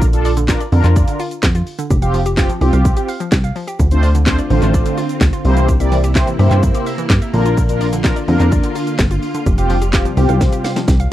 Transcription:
Already playing: A#1
0.01 D3, kick, shaker
0.13 D4 F4 A4, closed hi-hat, shaker
0.25 D5, open hi-hat, shaker
0.37 D3, closed hi-hat, shaker
0.48 D4 F4 A#4, kick, snare, clap, shaker
0.61 D5, closed hi-hat, shaker
0.72 F2 D3 D4 F4 A#4, open hi-hat, shaker
0.84 F2 F4, clap, closed hi-hat, shaker
0.96 D5, kick, shaker
1.08 D3, closed hi-hat, shaker
1.20 F4, open hi-hat, shaker
1.31 closed hi-hat, shaker
1.43 F2 D3, kick, snare, clap, shaker
1.55 F4, closed hi-hat, shaker
1.67 open hi-hat, shaker
1.79 D3, closed hi-hat, shaker
1.90 F1 F4 G4, kick, shaker
2.02 C4 F4 G4 F5, closed hi-hat, shaker
2.14 F3, open hi-hat, shaker
2.26 G4, closed hi-hat, shaker
2.37 C4 F4 G4 F5, kick, snare, clap, shaker
2.49 F3, closed hi-hat, shaker
2.61 C2 C4 F4 G4, open hi-hat, shaker
2.73 C2 F5, closed hi-hat, shaker
2.85 kick, shaker
2.97 G4, closed hi-hat, shaker
3.08 F5, open hi-hat, shaker
3.20 F3, closed hi-hat, shaker
3.32 C2 G4, kick, snare, clap, shaker
3.44 F5, closed hi-hat, shaker
3.56 F3, open hi-hat, shaker
3.68 G4, closed hi-hat, shaker
3.79 D2 D3 C4 F4 C5, kick, shaker
3.91 A3 C4 D4 F4 C5, closed hi-hat, shaker
4.03 D5, open hi-hat, shaker
4.15 D3, closed hi-hat, shaker
4.26 A3 C4 D4 F4 C5, kick, snare, clap, shaker
4.38 D5, closed hi-hat, shaker
4.50 A1 D3 A3 C4 D4 F4 C5, open hi-hat, shaker
4.62 A1 F4, clap, closed hi-hat, shaker
4.74 D5, kick, shaker
4.86 D3, closed hi-hat, shaker
4.97 F4, open hi-hat, shaker
5.09 closed hi-hat, shaker
5.21 D2 D3, kick, snare, clap, shaker
5.33 F4, closed hi-hat, shaker
5.44 C2 C3 A#3 C4 E4 G4 C5, open hi-hat, shaker
5.57 E3, closed hi-hat, shaker
5.68 G4, kick, shaker
5.80 A#3 C4 E4 G4 D5 E5, closed hi-hat, shaker
5.92 E3, open hi-hat, shaker
6.04 G4, closed hi-hat, shaker
6.15 A#3 C4 E4 G4 C5 E5, kick, snare, clap, shaker
6.27 E3, closed hi-hat, shaker
6.39 G2 A#3 C4 E4 G4 C5, open hi-hat, shaker
6.51 G2 E5, clap, closed hi-hat, shaker
6.63 kick, shaker
6.75 G4, closed hi-hat, shaker
6.86 E5, open hi-hat, shaker
6.98 E3, closed hi-hat, shaker
7.10 G2 G4, kick, snare, clap, shaker
7.22 E5, closed hi-hat, shaker
7.33 A#1 D3 D4 F4 A#4, open hi-hat, shaker
7.45 F4, closed hi-hat, shaker
7.57 D3, kick, shaker
7.69 D4 F4 A#4, closed hi-hat, shaker
7.81 D5, open hi-hat, shaker
7.93 D3, closed hi-hat, shaker
8.04 D4 F4 A#4, kick, snare, clap, shaker
8.16 D5, closed hi-hat, shaker
8.28 F2 D3 D4 F4 A#4, open hi-hat, shaker
8.40 F2 F4, clap, closed hi-hat, shaker
8.52 D5, kick, shaker
8.63 D3, closed hi-hat, shaker
8.75 F4, open hi-hat, shaker
8.87 closed hi-hat, shaker
8.99 G1 D3, kick, snare, clap, shaker
9.11 F4, closed hi-hat, shaker
9.23 open hi-hat, shaker
9.35 D3, closed hi-hat, shaker
9.46 F1 C3 G3 F4 G4, kick, shaker
9.58 C4 F4 G4 F5, closed hi-hat, shaker
9.70 F3, open hi-hat, shaker
9.82 G4, closed hi-hat, shaker
9.93 C4 F4 G4 F5, kick, snare, clap, shaker
10.05 F3, closed hi-hat, shaker
10.17 C2 C4 F4 G4, open hi-hat, shaker
10.29 C2 F5, closed hi-hat, shaker
10.41 kick, snare, shaker
10.53 G4, closed hi-hat, shaker
10.64 F5, snare, open hi-hat, shaker
10.76 F3, snare, closed hi-hat, shaker
10.88 C2 G4, kick, snare, shaker
11.00 F5, closed hi-hat, shaker

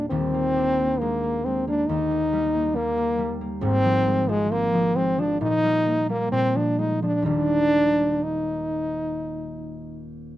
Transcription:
Already playing: D#2 A#2 G3 A#3 D#4
0.10 D#1 D#2 C4
0.34 A#3
0.56 D4
0.79 A#3
0.99 G#3 A#3
1.24 A#3
1.45 G#3 C4
1.67 A#3 D4
1.89 D#2 D#4
2.11 A#3
2.33 G3
2.54 A#3
2.75 G3 A#3
2.97 A#3
3.18 G3
3.41 A#3
3.61 G#1 G#2 C4
3.85 F3
4.07 G#3
4.29 F3 G#3
4.51 A#3 C4
4.74 F3
4.96 G#3 C4
5.18 F3 D4
5.41 A#2 D#4
5.63 G3
5.86 A#3
6.09 G3 A#3
6.32 A#2 C4
6.55 F3 D4
6.79 G#3 D#4
7.02 F3 D4
7.22 D#1 D#2 D#3 G3 A#3
7.26 D4
8.23 D#4

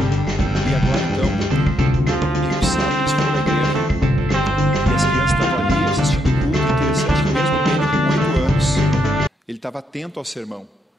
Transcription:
Already playing: G1 D3 G3 G4
0.11 D3, closed hi-hat
0.27 G1, snare, closed hi-hat, claves
0.39 F3 G3 C4 D4 A4, kick, closed hi-hat, high conga, low conga
0.55 snare, closed hi-hat
0.66 F1 D3, closed hi-hat, claves
0.83 kick, snare, high conga
0.94 E3 F3 D4, snare, closed hi-hat, high conga
1.10 G2, snare, high conga
1.18 A3
1.22 F3 G3, kick, snare, closed hi-hat, high conga, claves
1.38 snare, high conga
1.50 C2 D3 F3 C4 D4 A4, closed hi-hat, low conga
1.66 muted fingered electric bass stroke, kick, high conga, claves
1.78 D2 C3 D3 F3 G3 C4 D4 F4 A4, kick, closed hi-hat
1.94 kick, closed hi-hat
2.07 D3 F3 C4 D4 F4 A4, snare, closed hi-hat, claves
2.22 D2, muted clean electric guitar stroke, closed hi-hat, high conga
2.34 D3 G3 C4 F4, closed hi-hat
2.50 muted fingered electric bass stroke, snare, closed hi-hat, claves
2.62 D2 D3 F3 G3 C4 D4 E4 A4 C5, kick, closed hi-hat, high conga, low conga
2.78 snare, closed hi-hat
2.90 D3, closed hi-hat, claves
3.06 D3 C4 D4 A4, snare
3.18 E3 F3 D4 A4, snare, closed hi-hat, high conga
3.34 snare, closed hi-hat, high conga
3.46 D3 F3 G3 C4 E4 C5, snare, closed hi-hat, high conga, claves
3.63 snare, high conga
3.74 E3 F3 A3 C4 D4 A4, open hi-hat, low conga
3.90 F2, kick, high conga, claves
4.01 G1 C3 D3 G3 C4 D4 F4 A4, muted clean electric guitar stroke, kick, closed hi-hat
4.18 C4 D4 A4, kick
4.29 G1 D3 F3 C4 D4 A4, snare, closed hi-hat, claves
4.34 C4 C5
4.47 high conga
4.57 D3 G3 C4 E4, closed hi-hat
4.73 G1, snare, closed hi-hat, claves
4.86 D3 F3 G3 C4 D4 F4 A4 F5, kick, closed hi-hat, high conga, low conga
5.02 snare, closed hi-hat
5.12 F1, muted clean electric guitar stroke, closed hi-hat, claves
5.29 C4 D4 A4, kick, high conga, low conga
5.40 E3 F3 C4 D4 A4, snare, closed hi-hat, high conga
5.58 G2, high conga
5.68 D3 F3 G3 C4 F4 F5, kick, snare, closed hi-hat, high conga, claves
5.86 snare
5.97 C2 D3 F3 C4 D4 A4 D5, closed hi-hat, low conga
6.13 muted fingered electric bass stroke, kick, claves
6.23 D2 C3 D3 F3 G3 C4 D4 E4 A4, kick, closed hi-hat
6.41 kick, closed hi-hat
6.53 D3 F3 A3 C4 D4 A4, snare, closed hi-hat, claves
6.68 D2 C3, closed hi-hat, high conga
6.80 D3 G3 C4 E4, snare, closed hi-hat
6.97 muted fingered electric bass stroke, snare, closed hi-hat, claves
7.07 D2 D3 F3 G3 C4 D4 E4 A4 D5, kick, closed hi-hat, high conga, low conga
7.25 snare, closed hi-hat
7.35 D3 C4 C5, closed hi-hat, claves
7.52 D3 C4 D4 A4, low conga
7.65 E3 F3 C4 D4 A4, snare, closed hi-hat, high conga
7.78 D4 D5, snare, closed hi-hat, high conga
7.92 D3 F3 G3 C4 E4, closed hi-hat, high conga, claves
8.09 snare, high conga
8.17 E3 F3 A3 A4
8.21 C4 D4 A4, open hi-hat, low conga
8.36 F2, kick, claves
8.46 G1 C3 D3 F3 G3 C4 D4 E4 D5, kick, closed hi-hat
8.50 D4 A4
8.64 C4 D4 A4, kick
8.75 G1 D3 F3 C4 D4 A4, snare, closed hi-hat, claves
8.92 C3, snare, high conga
9.03 D3 G3 A3 C4 E4, closed hi-hat
9.20 G1, snare, closed hi-hat, claves

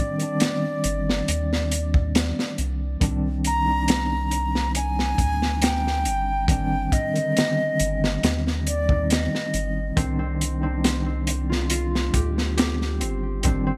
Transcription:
Already playing: D#3 G3 C4 D4 D5
0.18 D#3 G3 C4, closed hi-hat
0.23 D4
0.40 snare, closed hi-hat
0.84 G1, closed hi-hat
1.10 snare
1.28 D#2, closed hi-hat
1.53 snare
1.71 closed hi-hat
1.94 kick
2.15 snare, closed hi-hat
2.39 snare
2.58 C2, closed hi-hat
3.00 C2 D#3 G3 C4 D4, kick, closed hi-hat
3.44 A#5, closed hi-hat
3.66 G3 C4 D#4
3.70 D4
3.88 snare, closed hi-hat
4.31 closed hi-hat
4.55 snare
4.75 G#5, closed hi-hat
4.99 snare
5.18 D2, kick, closed hi-hat
5.42 snare
5.62 G5, snare, closed hi-hat
5.87 snare
6.05 G1, closed hi-hat
6.48 D#3 G3 C4 D4 G5, kick, closed hi-hat
6.92 D#5, kick, closed hi-hat
7.14 D#3 G3 C4, closed hi-hat
7.18 D3
7.37 snare, closed hi-hat
7.80 G1, closed hi-hat
8.04 snare
8.23 D#2, snare, closed hi-hat
8.47 snare
8.67 D5, closed hi-hat
8.89 D#3 G3 C4 D#4, kick
9.10 D#5, snare, closed hi-hat
9.35 snare
9.54 G1, closed hi-hat
9.96 C2 D#3 G3 C4 D4, kick, closed hi-hat
10.19 C4
10.41 closed hi-hat
10.62 G3 C4 D#4
10.66 D4
10.84 snare, closed hi-hat
11.06 C4
11.27 closed hi-hat
11.49 F4, snare
11.70 F4, closed hi-hat
11.95 snare
12.13 D2 G4, kick, closed hi-hat
12.38 snare
12.57 G4, snare, closed hi-hat
12.82 snare
13.00 G1 C4, closed hi-hat
13.43 D#3 G3 C4 D4, kick, closed hi-hat
13.67 C4

